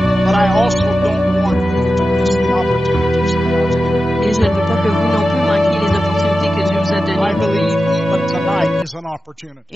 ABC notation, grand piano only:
X:1
M:3/4
L:1/8
Q:1/4=122
K:Edor
V:1 name="Grand piano"
[B,,,F,,] F, [B,D] F,, [B,D] F, | E,, B,, [B,E] G, [B,E] B,, | E,, G, [B,E] B,, [B,E] G, | F,, F, [DE] A, [DE] F, |
F,, A, [DE] F, [DE] A, | A,, E, [CE] B, [CE] E, |]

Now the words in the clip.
But I also don't want you to miss the opportunities that God's given you. Et je ne veux pas que vous non plus manquiez les opportunités que Dieu vous a I données. believe even tonight is an opportunity.